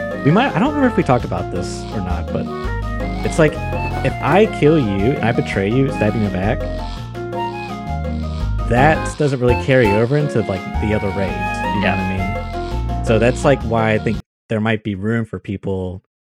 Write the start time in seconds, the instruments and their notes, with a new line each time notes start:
Already playing: upright bass G#1, nylon-string guitar F#3 A#3 F4, cuban tres D#4, flute D5
0.11 nylon-string guitar D#3 F#3 C4 D#4 G#4, flute D#5, cowbell, long guiro
0.30 cuban tres G#4, flute C#5
0.47 nylon-string guitar D#3 F#3 C4 D#4 G#4, flute C5, cowbell, short guiro
0.65 upright bass F1, nylon-string guitar C4 D#4 G#4, flute A4, cuban tres D#5, cowbell, short guiro
0.83 nylon-string guitar C3 D#3 A3 C4 F4, cowbell, long guiro
1.01 nylon-string guitar A3 C4 F4, cuban tres A4, cowbell
1.19 upright bass A#1, muted nylon-string guitar stroke, cowbell, short guiro
1.37 nylon-string guitar A3 C4 F4, cuban tres F4, cowbell, short guiro
1.55 nylon-string guitar F3 G#3 C#4 F4, cuban tres F4, cowbell, long guiro
1.91 nylon-string guitar F3 G#3 C#4 F4, cuban tres G#4, cowbell, short guiro
2.10 upright bass D#2, nylon-string guitar G#3 C#4 F4, cuban tres F5, short guiro
2.28 nylon-string guitar D#3 F#3 A#3 F4, cowbell, long guiro
2.46 nylon-string guitar F#3 A#3 F4, flute F#4, cuban tres D#5
2.64 upright bass G#1, cuban tres A#4, flute A#4, muted nylon-string guitar stroke, cowbell, short guiro
2.82 nylon-string guitar F#3 A#3 F4, cuban tres D#4, flute D#5, short guiro
3.00 nylon-string guitar D#3 F#3 C4 D#4 G#4, flute F5, cowbell, high bongo, long guiro
3.15 cuban tres G#4, flute F#5
3.24 flute F5, low bongo
3.36 nylon-string guitar D#3 F#3 C4 D#4 G#4, flute D#5, cowbell, high bongo, short guiro
3.48 high bongo
3.54 upright bass F1, nylon-string guitar C4 D#4 G#4, cuban tres D#5, flute G#5, cowbell, short guiro
3.72 nylon-string guitar C3 D#3 A3 C4 F4, flute A5, cowbell, low bongo, long guiro
3.85 low bongo
3.90 nylon-string guitar A3 C4 F4, cuban tres A4, flute F#5, cowbell
3.96 low bongo
4.08 upright bass A#1, flute F5, muted nylon-string guitar stroke, cowbell, low bongo, short guiro
4.21 low bongo
4.26 nylon-string guitar A3 C4 F4, cuban tres F4, flute E5, cowbell, short guiro
4.32 low bongo
4.44 nylon-string guitar F3 G#3 C#4 F4, cuban tres F4, flute F5, cowbell, long guiro
4.64 flute G#4
4.80 nylon-string guitar F3 G#3 C#4 F4, cuban tres G#4, flute C5, cowbell, short guiro
4.98 upright bass D#2, nylon-string guitar G#3 C#4 F4, cuban tres F5, flute F5, short guiro
5.16 nylon-string guitar D#3 F#3 A#3 F4, flute F#5, cowbell, long guiro
5.34 nylon-string guitar F#3 A#3 F4, cuban tres D#5
5.52 upright bass G#1, cuban tres A#4, muted nylon-string guitar stroke, cowbell, short guiro
5.70 nylon-string guitar F#3 A#3 F4, cuban tres D#4, short guiro
5.88 nylon-string guitar D#3 F#3 C4 D#4 G#4, flute G#5, cowbell, long guiro
6.07 cuban tres G#4, flute F#5
6.24 nylon-string guitar D#3 F#3 C4 D#4 G#4, flute D#5, cowbell, short guiro
6.42 upright bass F1, nylon-string guitar C4 D#4 G#4, cuban tres D#5, cowbell, short guiro
6.60 nylon-string guitar C3 D#3 A3 C4 F4, cowbell, long guiro
6.78 nylon-string guitar A3 C4 F4, cuban tres A4, cowbell
6.96 upright bass A#1, muted nylon-string guitar stroke, cowbell, short guiro
7.14 nylon-string guitar A3 C4 F4, cuban tres F4, cowbell, short guiro
7.32 nylon-string guitar F3 G#3 C#4 F4, cuban tres F4, flute A#5, cowbell, long guiro
7.52 flute G#5
7.68 nylon-string guitar F3 G#3 C#4 F4, cuban tres G#4, cowbell, short guiro
7.72 flute F5
7.86 upright bass D#2, nylon-string guitar G#3 C#4 F4, cuban tres F5, short guiro
8.04 nylon-string guitar D#3 F#3 A#3 F4, cowbell, long guiro
8.22 nylon-string guitar F#3 A#3 F4, cuban tres D#5
8.40 upright bass G#1, cuban tres A#4, muted nylon-string guitar stroke, cowbell, short guiro
8.58 nylon-string guitar F#3 A#3 F4, cuban tres D#4, short guiro
8.76 upright bass G#1, nylon-string guitar G#3 C4 D#4, cuban tres F#4 G#4 C5, flute G#5, cowbell, long guiro
8.94 upright bass G#1, nylon-string guitar G#3 C4 D#4, cuban tres F#4 G#4 C5, flute G#5, cowbell, long guiro
9.48 upright bass F2, nylon-string guitar C4 D#4 F4, cuban tres F4 A4 C5, flute A5, cowbell, long guiro
9.84 upright bass F2, nylon-string guitar C4 D#4 F4, cuban tres F4 A4 C5, flute A5, cowbell, long guiro
10.20 nylon-string guitar F3 G#3 C#4 F4, cuban tres F4, trumpet F4, flute C#5, cowbell, long guiro
10.38 trumpet G#4, flute F5
10.56 nylon-string guitar F3 G#3 C#4 F4, cuban tres G#4, cowbell, short guiro
10.74 upright bass D#2, trumpet A#4, flute F#5, cuban tres G#5, short guiro
10.92 muted nylon-string guitar stroke, cowbell, long guiro
11.10 nylon-string guitar F#3 A#3 F4, cuban tres A#4
11.28 upright bass G#1, nylon-string guitar D#3 F#3 A#3 F4, trumpet D#5, flute G#5, cowbell, short guiro
11.46 nylon-string guitar F#3 A#3 F4, cuban tres G#4, short guiro
11.64 nylon-string guitar D#3 F#3 C4 D#4 G#4, trumpet D#5, flute A#5, cowbell, long guiro
11.75 trumpet C#5, flute A#5
11.82 cuban tres D#4, trumpet C5, flute G#5
11.99 nylon-string guitar F#3 C4 D#4 G#4, cowbell, short guiro
12.17 upright bass F1, trumpet A4, flute F5, cowbell, short guiro
12.35 muted nylon-string guitar stroke, cowbell, long guiro
12.53 nylon-string guitar D#3 A3 C4 F4, cuban tres F4, cowbell
12.71 upright bass A#1, nylon-string guitar D#3 A3 C4 F4, cuban tres A4, cowbell, short guiro
12.89 nylon-string guitar D#3 A3 C4 F4, cowbell, short guiro
13.07 nylon-string guitar F3 G#3 C#4 F4, cuban tres F4, cowbell, long guiro
13.43 nylon-string guitar F3 G#3 C#4 F4, cuban tres G#4, cowbell, short guiro
13.60 upright bass D#2, cuban tres F5, short guiro
13.78 muted nylon-string guitar stroke, cowbell, long guiro
13.96 nylon-string guitar F#3 A#3 F4, cuban tres A#4
14.14 upright bass G#1, nylon-string guitar D#3 F#3 A#3 F4, cowbell, short guiro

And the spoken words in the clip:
we might, I don't remember if we talked about this or not, but it's like if I kill you and I betray you, stabbing you back, that doesn't really carry over into like the other raids. You yeah. know what I mean? So that's like why I think there might be room for people